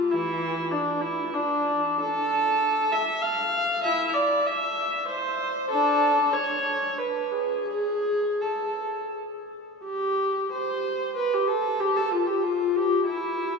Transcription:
viola
Already playing: F4
0.11 E3 E4
0.71 D4
1.01 E4
1.34 D4
2.00 A4
2.92 E5
3.22 F5
3.84 E4 E5
4.13 D5
4.46 E5
5.08 C5
5.71 D4 A4
6.33 C#5
6.98 B4
7.32 G#4
7.68 G#4
8.41 A4
9.84 G4
10.52 C5
11.16 B4
11.34 G4
11.48 A4
11.80 G4
11.96 A4
12.11 F4
12.27 G4
12.43 F4
12.76 G4
13.06 E4

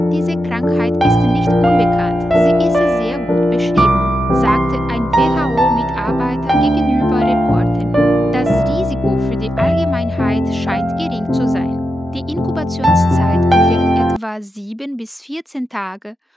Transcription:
grand piano
Already playing: F2 F3 D4 A4 A#4
0.63 F3 D4 A4
1.01 A#1 G5
1.46 F3 D4 A#4
1.64 F5
2.31 F3 D4 E5
2.35 A#4
2.75 D5
3.28 F3 D4 A#4
3.77 C2 D6
4.29 E3 C4 G4
4.47 C6
5.13 E3 C4 A#5
5.17 G4
5.57 A5
6.07 E3 C4 G4
6.49 D2 G5
7.01 D3 A3 F4
7.21 F5
7.49 A#1
7.94 D3 A#3 D5
7.99 F4
8.46 C2 E5
9.03 C3 G3 C4
9.58 F2 E5
10.18 C3 A3 C4
10.67 G5
10.72 F5
11.29 C3 A3 C4
12.36 C3 A3 C4
12.84 F2 A5
13.11 C3
13.33 F3
13.52 A3 G5
13.77 C4
13.99 F4

